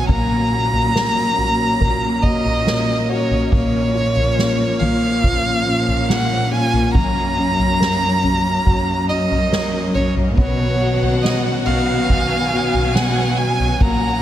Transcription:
0.00 0.11 F#3 medium
0.00 3.48 F#3 medium
0.00 14.21 C#4 medium
0.00 0.11 D#4 soft
0.00 0.10 F#4 medium
0.08 1.76 A#2 medium
0.08 3.48 A#3 medium
0.08 10.34 A#3 medium
0.08 2.24 A#5 loud
0.08 kick loud
0.08 floor tom loud
0.53 1.36 F#4 soft
0.73 floor tom medium
0.95 1.79 A#4 medium
0.95 snare medium
1.38 2.22 F#4 medium
1.38 floor tom soft
1.80 3.48 A#2 loud
1.80 2.66 A#4 medium
1.80 kick medium
1.80 floor tom medium
2.23 3.08 F#4 medium
2.23 3.10 D#5 medium
2.23 kick medium
2.45 floor tom medium
2.67 3.50 A#4 medium
2.67 snare loud
3.09 3.51 F#4 medium
3.09 3.51 C#5 medium
3.31 floor tom medium
3.52 4.77 A#2 loud
3.52 6.92 F3 medium
3.52 4.36 A#3 medium
3.52 4.81 C#5 loud
3.52 kick loud
3.52 floor tom loud
3.95 5.62 F4 medium
4.16 floor tom medium
4.38 5.22 A#3 medium
4.38 snare loud
4.80 5.62 A#2 medium
4.80 6.48 F3 medium
4.80 6.11 F5 medium
4.80 floor tom medium
5.23 6.07 A#3 medium
5.23 kick medium
5.23 floor tom medium
5.66 6.91 A#2 medium
5.66 6.91 C#4 medium
5.88 floor tom medium
6.09 6.92 A#3 medium
6.09 6.53 F#5 medium
6.09 snare loud
6.51 6.93 F4 medium
6.51 6.94 G#5 loud
6.73 floor tom medium
6.94 8.62 F#2 loud
6.94 10.33 F#3 medium
6.94 14.21 F#3 medium
6.94 9.05 A#5 loud
6.94 kick loud
6.94 floor tom loud
7.37 8.21 C#4 soft
7.59 floor tom medium
7.80 9.48 A#4 medium
7.80 snare medium
8.23 9.08 C#4 soft
8.23 floor tom medium
8.65 10.38 F#2 medium
8.65 10.33 F#4 soft
8.65 kick medium
8.65 floor tom medium
9.09 9.94 C#4 soft
9.09 9.91 D#5 medium
9.31 floor tom medium
9.52 10.35 A#4 medium
9.52 snare medium
9.94 10.37 C#4 soft
9.94 10.14 C#5 medium
9.94 floor tom medium
10.16 floor tom medium
10.37 11.62 B2 loud
10.37 13.78 D#3 medium
10.37 13.77 B3 medium
10.37 11.22 B3 medium
10.37 13.77 F#4 medium
10.37 11.19 C#5 medium
10.37 12.05 F#5 medium
10.37 kick loud
10.37 floor tom loud
10.82 11.65 F#4 soft
11.02 floor tom medium
11.22 12.08 B3 medium
11.22 11.42 D#5 medium
11.22 snare medium
11.66 12.47 B2 loud
11.66 12.50 F#4 soft
11.66 12.97 F5 medium
11.66 floor tom medium
12.09 12.93 B3 soft
12.09 13.80 G#5 loud
12.09 kick medium
12.09 floor tom medium
12.52 13.76 B2 medium
12.52 13.37 F#4 medium
12.74 floor tom medium
12.94 13.78 B3 medium
12.94 13.39 F#5 medium
12.94 snare loud
13.37 13.79 F#4 medium
13.37 13.82 G#5 medium
13.59 floor tom medium
13.79 14.21 A#2 loud
13.79 14.21 A#3 medium
13.79 14.21 F#5 loud
13.79 14.21 A#5 loud
13.79 kick loud
13.79 floor tom loud

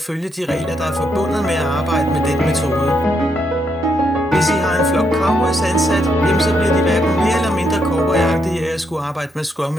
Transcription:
0.48 4.21 E2 medium
0.48 0.61 D#3 medium
0.48 4.12 C#4 soft
0.48 4.11 G#4 medium
0.48 0.69 E5 medium
0.64 0.85 C#5 medium
0.80 1.01 C#5 medium
0.80 1.01 D#6 medium
0.96 1.17 B4 medium
0.96 1.17 G#5 medium
1.12 1.24 G#3 medium
1.12 1.33 G#4 medium
1.12 1.33 D#5 medium
1.28 1.40 C#4 medium
1.28 1.49 G#4 medium
1.44 1.65 E5 medium
1.60 1.81 B4 medium
1.76 1.97 E5 medium
1.92 2.13 D#4 medium
1.92 2.13 G#5 medium
2.07 2.28 C#4 medium
2.07 2.29 G#5 medium
2.23 2.45 G#4 medium
2.23 2.44 C#5 medium
2.39 2.52 D#3 medium
2.39 2.60 E5 medium
2.55 2.76 C#5 medium
2.72 2.92 C#5 medium
2.72 2.93 D#6 medium
2.88 3.08 B4 medium
2.88 3.08 G#5 medium
3.04 3.16 G#3 medium
3.04 3.24 G#4 medium
3.04 3.24 D#5 medium
3.19 3.31 C#4 medium
3.19 3.40 G#4 medium
3.36 3.56 E5 medium
3.51 3.72 B4 medium
3.67 3.88 E5 medium
3.83 4.04 D#4 medium
3.83 4.04 G#5 medium
3.99 4.20 C#4 medium
3.99 4.20 G#5 medium
4.15 4.36 G#4 medium
4.15 4.36 C#5 medium
4.31 8.04 E2 medium
4.31 4.44 D#3 medium
4.31 7.95 C#4 medium
4.31 7.95 A4 medium
4.31 4.52 A5 medium
4.31 4.52 F#6 medium
4.47 4.59 D#4 medium
4.47 4.68 D#5 medium
4.47 4.68 A5 medium
4.63 4.84 A4 medium
4.63 4.84 D#5 medium
4.63 4.84 F#6 medium
4.79 5.00 C#4 medium
4.79 5.00 C#5 medium
4.79 5.00 A5 medium
4.95 5.07 A3 medium
4.95 5.16 A4 medium
4.95 5.16 D#5 medium
5.11 5.23 D#4 medium
5.11 5.32 A4 medium
5.11 5.32 C#6 medium
5.27 5.39 A3 medium
5.27 5.48 F#4 medium
5.27 5.48 A5 medium
5.43 5.64 C#5 medium
5.43 5.64 C#6 medium
5.59 5.80 A5 medium
5.75 5.96 D#4 medium
5.75 5.96 A5 medium
5.90 6.11 C#4 medium
5.90 6.11 C#6 medium
6.06 6.27 A4 medium
6.06 6.27 D#5 medium
6.06 6.28 C#6 medium
6.22 6.34 D#3 medium
6.22 6.43 A5 medium
6.22 6.44 F#6 medium
6.38 6.51 D#4 medium
6.38 6.59 D#5 medium
6.38 6.59 A5 medium
6.54 6.75 A4 medium
6.54 6.75 D#5 medium
6.54 6.76 F#6 medium
6.70 6.91 C#4 medium
6.70 6.91 C#5 medium
6.70 6.91 A5 medium
6.86 6.99 A3 medium
6.86 7.07 A4 medium
6.86 7.07 D#5 medium
7.02 7.14 D#4 medium
7.02 7.23 A4 medium
7.02 7.23 C#6 medium
7.18 7.30 A3 medium
7.18 7.39 F#4 medium
7.18 7.39 A5 medium
7.34 7.55 C#5 medium
7.34 7.55 C#6 medium
7.50 7.71 A5 medium
7.66 7.87 D#4 medium
7.66 7.87 A5 medium
7.82 8.03 C#4 medium
7.82 8.03 C#6 medium
7.98 8.19 A4 medium
7.98 8.19 D#5 medium
7.98 8.19 C#6 medium
8.14 8.29 E2 medium
8.14 8.29 E3 medium
8.14 8.29 E4 medium
8.14 8.29 C#5 medium
8.14 8.29 G#5 medium

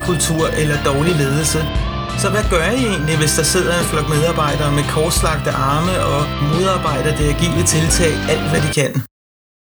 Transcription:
0.00 1.42 D2 medium
0.05 0.33 C2 medium
0.05 1.06 A2 medium
0.05 0.75 A5 medium
0.05 closed hi-hat medium
0.39 0.67 A1 medium
0.39 1.40 D3 medium
0.39 1.08 A3 medium
0.39 closed hi-hat medium
0.72 1.01 D1 medium
0.72 2.10 A3 medium
0.72 2.44 F4 medium
0.72 1.43 F5 medium
0.72 closed hi-hat medium
1.07 1.35 D2 medium
1.07 2.44 A2 medium
1.07 2.10 A3 medium
1.07 snare loud
1.07 closed hi-hat medium
1.41 1.69 D1 medium
1.41 2.44 A2 medium
1.41 2.44 D3 medium
1.41 1.73 C5 medium
1.41 closed hi-hat medium
1.75 2.03 C2 loud
1.75 2.44 D3 medium
1.75 2.44 F4 medium
1.75 2.09 D5 medium
1.75 kick medium
1.75 closed hi-hat medium
2.09 2.37 B1 medium
2.09 3.15 A3 medium
2.09 2.80 E5 medium
2.09 closed hi-hat medium
2.43 2.71 C2 medium
2.43 4.15 C3 medium
2.43 kick loud
2.43 closed hi-hat medium
2.77 3.05 C2 medium
2.77 3.79 C4 medium
2.77 3.12 G5 medium
2.77 closed hi-hat medium
3.12 3.40 C2 medium
3.12 4.13 E4 medium
3.12 3.81 G4 medium
3.12 3.77 G5 medium
3.12 closed hi-hat medium
3.46 3.74 C2 medium
3.46 4.83 G4 medium
3.46 5.17 C5 medium
3.46 closed hi-hat medium
3.80 4.08 A1 medium
3.80 5.50 C4 medium
3.80 4.82 G4 medium
3.80 4.15 D5 medium
3.80 snare loud
3.80 closed hi-hat medium
4.14 4.42 C2 medium
4.14 5.85 C4 medium
4.14 5.84 E4 medium
4.14 4.85 C5 medium
4.14 closed hi-hat medium
4.48 4.76 A1 medium
4.48 6.19 E4 medium
4.48 6.19 C5 medium
4.48 closed hi-hat medium
4.83 5.11 C2 medium
4.83 5.84 G4 medium
4.83 5.15 D5 medium
4.83 closed hi-hat medium
5.16 5.44 C2 medium
5.16 6.87 C3 medium
5.16 5.70 E5 medium
5.16 kick loud
5.16 closed hi-hat loud
5.51 5.78 A1 medium
5.51 6.52 C4 medium
5.51 closed hi-hat medium
5.69 5.86 C5 medium
5.84 6.12 G1 medium
5.84 6.86 E4 medium
5.84 6.51 G4 medium
5.84 6.37 E5 medium
5.84 closed hi-hat medium
6.18 6.46 C2 medium
6.18 7.55 G4 medium
6.18 7.89 C5 medium
6.18 closed hi-hat medium
6.37 6.54 D5 medium
6.52 6.80 C2 medium
6.52 7.89 C4 medium
6.52 7.54 G4 medium
6.52 7.56 E5 medium
6.52 snare loud
6.52 closed hi-hat medium
6.87 7.14 C2 medium
6.87 7.89 C4 medium
6.87 7.89 E4 medium
6.87 closed hi-hat medium
7.20 7.48 A1 loud
7.20 7.89 E4 medium
7.20 7.90 C5 medium
7.20 kick medium
7.20 high tom medium
7.38 mid tom medium
7.55 7.89 F1 medium
7.55 7.89 G4 medium
7.55 mid tom medium
7.72 snare medium
7.88 8.53 G1 medium
7.88 8.55 G2 medium
7.88 8.56 D3 medium
7.88 8.22 G3 medium
7.88 8.23 B3 loud
7.88 8.24 D4 loud
7.88 8.25 G4 loud
7.88 8.25 G5 loud
7.88 kick loud
7.88 crash loud
7.88 cowbell loud
8.23 8.42 G3 medium
8.23 8.40 B3 medium
8.23 8.39 D4 medium
8.23 8.56 F4 medium
8.23 8.39 G4 medium
8.23 8.59 F5 loud
8.23 ride medium
8.39 8.57 G3 medium
8.39 8.57 B3 medium
8.39 8.57 D4 medium
8.39 8.58 G4 medium
8.56 8.73 G1 medium
8.56 8.73 G2 loud
8.56 8.73 D3 medium
8.56 8.73 G3 loud
8.56 8.73 B3 loud
8.56 8.73 D4 loud
8.56 8.73 G4 loud
8.56 8.73 G5 loud
8.56 snare loud
8.56 ride loud
8.56 cowbell medium

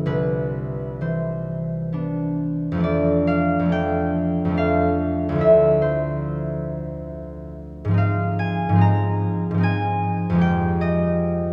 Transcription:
0.00 0.10 G1 soft
0.00 0.10 F3 soft
0.00 0.10 A3 soft
0.00 2.88 E4 soft
0.00 0.10 F4 soft
0.00 2.20 G4 medium
0.06 2.88 C2 soft
0.06 2.88 B4 medium
1.01 2.88 E3 soft
1.01 4.91 C5 soft
1.93 2.88 B3 soft
1.93 2.79 D4 soft
2.72 3.58 F2 soft
2.72 3.61 F3 soft
2.78 3.64 A3 soft
2.78 3.68 D4 soft
2.84 6.74 D5 medium
3.27 4.56 F5 medium
3.59 4.44 F2 soft
3.59 4.47 F3 soft
3.65 4.50 A3 soft
3.65 4.53 D4 soft
3.72 5.44 G5 medium
4.45 5.38 F2 soft
4.45 5.31 F3 soft
4.51 5.34 A3 soft
4.51 7.99 D4 soft
4.57 7.96 F5 medium
5.29 7.94 D2 soft
5.29 7.87 F3 soft
5.35 7.98 A3 soft
5.35 7.99 E4 soft
5.41 8.00 E5 medium
5.82 9.72 C5 medium
7.85 8.68 G#2 soft
7.85 8.71 F3 soft
7.91 8.74 C4 soft
7.91 8.77 D#4 soft
7.98 11.52 F5 medium
8.39 9.62 G#5 medium
8.69 9.50 G#2 soft
8.69 9.53 F3 soft
8.75 9.56 C4 soft
8.75 9.59 D#4 soft
8.81 10.44 A#5 medium
9.51 10.38 G#2 soft
9.51 10.31 F3 soft
9.58 11.52 C4 soft
9.58 11.52 D#4 soft
9.63 11.52 G#5 medium
10.30 11.52 F2 soft
10.30 11.52 F3 soft
10.35 11.52 G#3 soft
10.35 11.52 G4 soft
10.41 11.52 G5 medium
10.81 11.52 D#5 medium

